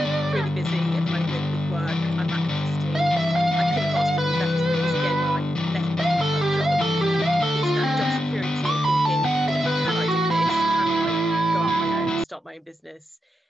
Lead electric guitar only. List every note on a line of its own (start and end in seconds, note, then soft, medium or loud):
0.00 0.43 D5 loud
2.95 3.13 F5 medium
3.17 3.34 E5 medium
3.36 3.54 F5 medium
3.57 3.74 F5 medium
3.77 3.95 E5 medium
3.97 4.15 F5 medium
4.18 5.35 B4 loud
6.00 6.18 F5 loud
6.21 6.39 A4 loud
6.41 6.60 G4 medium
6.61 6.80 F5 loud
6.81 7.00 A4 loud
7.01 7.20 G4 medium
7.22 7.41 F5 medium
7.43 7.61 A4 loud
7.63 7.82 F4 medium
7.83 8.15 C4 medium
8.65 8.84 D6 loud
8.85 9.04 B5 loud
9.05 9.24 A5 loud
9.25 9.44 F#5 medium
9.48 9.66 E5 loud
9.66 9.85 B4 medium
9.89 10.07 A4 medium
10.08 10.27 F#4 medium
10.31 10.48 E4 medium
10.50 12.24 E4 medium